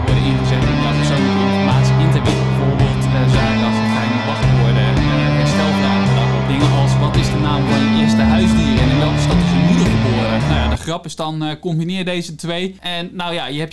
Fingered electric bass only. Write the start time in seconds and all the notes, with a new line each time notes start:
0.08 C2
0.62 D2
1.16 G2
1.71 C2
2.25 C2
2.80 C2
3.34 A2
4.43 C2
4.97 D2
5.52 G2
6.05 C2
6.60 C2
7.14 C2
7.68 A2
8.77 D1
9.31 F1
9.86 A1
10.40 D1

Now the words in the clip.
worden ingezet om jouw persoonlijke informatie in te winnen. Bijvoorbeeld uh, zaken als je geheime wachtwoorden, uh, herstelvragen daarop. Dingen als wat is de naam van je eerste huisdier en in welke stad is je moeder geboren? Nou ja, de grap is dan uh, combineer deze twee en nou ja, je hebt